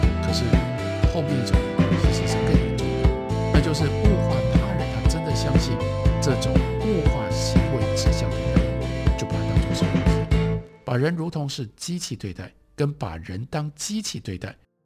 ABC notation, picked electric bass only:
X:1
M:4/4
L:1/16
Q:1/4=120
K:Am
V:1 name="Picked electric bass" clef=bass
E,,4 B,,2 G,,8 G,,,2 | A,,,3 B,,,6 z A,,,4 G,,,2 | A,,,3 B,,,6 z A,,,4 G,,,2 | A,,,3 B,,,6 z A,,,4 G,,,2 |
A,,,3 B,,,6 z A,,,4 G,,,2 | A,,, z A,,,2 z12 |]